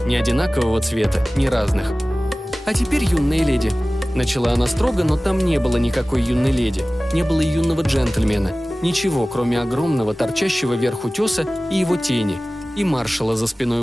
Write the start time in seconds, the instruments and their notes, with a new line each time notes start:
Already playing: 808-style bass B1, grand piano B4
0.19 grand piano C#5
0.30 closed hi-hat
0.40 grand piano D5
0.51 808-style bass D2
0.62 cross-stick, closed hi-hat
0.83 closed hi-hat
1.04 808-style bass F#2, grand piano C#5, kick
1.15 808-style bass B1, kick, closed hi-hat
1.26 grand piano B4, snare
1.36 808-style bass B1, kick, closed hi-hat
1.42 closed hi-hat
1.47 cross-stick, closed hi-hat
1.52 closed hi-hat
1.68 808-style bass B1, grand piano E4, kick, closed hi-hat
1.90 grand piano F#4
2.00 closed hi-hat
2.11 grand piano G4
2.32 cross-stick, closed hi-hat
2.53 snare, closed hi-hat
2.74 808-style bass B1, grand piano F#4, kick
2.85 closed hi-hat
2.96 grand piano G4
3.06 808-style bass B1, kick, closed hi-hat
3.17 cross-stick, closed hi-hat
3.38 grand piano E4, closed hi-hat
3.60 grand piano F#4
3.70 closed hi-hat
3.81 grand piano G4
4.02 cross-stick, closed hi-hat
4.23 closed hi-hat
4.45 808-style bass B2, grand piano F#4, kick
4.55 808-style bass B1, kick, closed hi-hat
4.66 grand piano E4, snare
4.77 808-style bass B1, kick, closed hi-hat
4.87 cross-stick, open hi-hat
4.98 808-style bass B2
5.09 808-style bass B1, grand piano B4, kick, closed hi-hat
5.30 grand piano C#5
5.40 closed hi-hat
5.51 grand piano D5
5.72 closed hi-hat
5.93 snare, closed hi-hat
6.15 808-style bass B1, grand piano C#5, kick
6.26 closed hi-hat
6.36 808-style bass D3, grand piano D5
6.47 808-style bass B1, kick, closed hi-hat
6.58 closed hi-hat
6.79 grand piano B4, closed hi-hat
7.00 grand piano C#5
7.11 closed hi-hat
7.21 grand piano D5
7.32 808-style bass D2
7.42 closed hi-hat
7.64 closed hi-hat
7.85 808-style bass F#2, grand piano C#5, kick
7.96 808-style bass B1, kick, closed hi-hat
8.06 grand piano B4, snare
8.17 808-style bass B1, kick, closed hi-hat
8.22 closed hi-hat
8.28 closed hi-hat
8.33 closed hi-hat
8.49 grand piano E4
8.70 grand piano F#4
8.92 grand piano G4
9.56 grand piano F#4
9.77 grand piano G4
10.19 grand piano E4
10.41 grand piano F#4
10.62 grand piano G4
11.26 grand piano F#4
11.47 grand piano E4
11.89 grand piano D4